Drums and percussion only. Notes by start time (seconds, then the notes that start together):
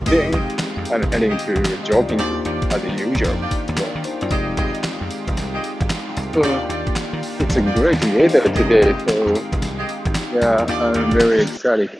0.06 kick, closed hi-hat, crash, tambourine
0.33 kick, closed hi-hat
0.50 closed hi-hat
0.59 snare, clap, closed hi-hat, tambourine
0.85 closed hi-hat, tambourine
1.03 kick, closed hi-hat
1.12 snare, closed hi-hat, tambourine
1.39 closed hi-hat, tambourine
1.56 kick, closed hi-hat
1.65 snare, clap, closed hi-hat, tambourine
1.92 closed hi-hat, tambourine
2.09 closed hi-hat
2.19 closed hi-hat, tambourine
2.45 closed hi-hat
2.62 kick, closed hi-hat
2.71 snare, clap, closed hi-hat, tambourine
2.98 closed hi-hat, tambourine
3.15 kick, closed hi-hat
3.24 kick, snare, closed hi-hat, tambourine
3.51 kick, closed hi-hat, tambourine
3.68 closed hi-hat
3.77 snare, clap, closed hi-hat, tambourine
4.04 closed hi-hat, tambourine
4.21 closed hi-hat
4.31 kick, closed hi-hat, tambourine
4.57 kick, closed hi-hat
4.75 closed hi-hat
4.83 snare, clap, closed hi-hat, tambourine
5.11 closed hi-hat, tambourine
5.27 kick, closed hi-hat
5.37 snare, closed hi-hat, tambourine
5.64 closed hi-hat, tambourine
5.81 kick, closed hi-hat
5.90 snare, clap, closed hi-hat, tambourine
6.17 closed hi-hat, tambourine
6.33 closed hi-hat
6.43 closed hi-hat, tambourine
6.70 closed hi-hat
6.87 kick, closed hi-hat
6.96 snare, clap, closed hi-hat, tambourine
7.23 open hi-hat, tambourine
7.40 kick, closed hi-hat
7.49 kick, snare, closed hi-hat, tambourine
7.76 kick, closed hi-hat, tambourine
7.93 snare, closed hi-hat
8.02 snare, clap, closed hi-hat, tambourine
8.29 open hi-hat, tambourine
8.46 closed hi-hat
8.56 kick, closed hi-hat, tambourine
8.82 kick, closed hi-hat
9.00 closed hi-hat
9.08 snare, clap, closed hi-hat, tambourine
9.35 closed hi-hat, tambourine
9.52 kick, closed hi-hat
9.62 snare, closed hi-hat, tambourine
9.89 closed hi-hat, tambourine
10.05 kick, closed hi-hat
10.15 snare, clap, closed hi-hat, tambourine
10.42 closed hi-hat, tambourine
10.58 closed hi-hat
10.68 closed hi-hat, tambourine
10.94 closed hi-hat
11.11 kick, closed hi-hat
11.20 snare, clap, closed hi-hat, tambourine
11.47 closed hi-hat, tambourine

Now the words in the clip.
Then I'm heading to jogging as usual. Yeah. So it's a great weather today. So yeah, I'm very excited